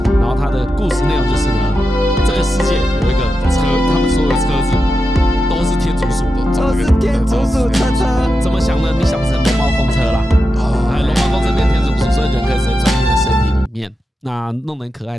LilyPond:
<<
  \new Staff \with { instrumentName = "Violin section" } { \time 4/4 \key a \minor \tempo 4 = 70 r4 a'4 b'4 c''8 c''8 | b'4 a'2~ a'8 r8 | r4 a'8 b'8 c''8 d''8 e''8 e''8 | r4 e''4 f''8 g''8 a''8 a''8 | }
  \new Staff \with { instrumentName = "Grand piano" } { \time 4/4 \key a \minor g8 d'8 f'8 d'8 g8 f'8 g8 f8 | c'8 f'8 c'8 f8 f'8 f8 c'8 f8 | a8 e'8 a8 e'8 a8 e'8 a8 e'8 | a8 f'8 g'8 a'8 c''8 g'8 c''8 a'8 | }
  \new Staff \with { instrumentName = "Steel-string acoustic guitar" } { \time 4/4 \key a \minor g8 d'8 f'8 d'4 d'8 f'8 f8 | f8 d'8 a'8 d'8 c''8 d'8 a'8 c''8 | a,8 c'8 e'8 c'4 c'8 e'8 b'8 | a,8 c'8 f'8 c'8 a'8 c'8 f'8 a'8 | }
  \new Staff \with { instrumentName = "Tonewheel organ" } { \time 4/4 \key a \minor <c' f'>1~ | <c' f'>1 | <c' e'>1 | f'1 | }
  \new Staff \with { instrumentName = "Tonewheel organ" } { \clef bass \time 4/4 \key a \minor << { g2.~ g8 a8~ | a1~ | a1 | g1 | } \\ { d1~ | d1 | c1~ | c1 | } >> }
  \new Staff \with { instrumentName = "Sub bass" } { \clef bass \time 4/4 \key a \minor g,,8. g,,4.~ g,,16 g,,4 f,,8~ | f,,8. f,,4.~ f,,16 f,,4. | a,,8. a,,4.~ a,,16 a,,4. | a,,8. a,,4.~ a,,16 a,,4 c,8 | }
  \new DrumStaff \with { instrumentName = "Drums" } \drummode { \time 4/4 <bd tomfh>8. tomfh16 ss8 tomfh8 tomfh8 bd8 ss16 tomfh16 bd16 tomfh16 | tomfh8. tomfh16 ss8 <bd tomfh>8 <bd tomfh>4 ss16 tomfh8 tomfh16 | <bd tomfh>8. tomfh16 sn8 tomfh8 tomfh8 bd8 sn16 tomfh8 tomfh16 | <bd tomfh>8. tomfh16 sn8 <bd tomfh>8 <bd tomfh>4 sn16 tomfh8 tomfh16 | }
>>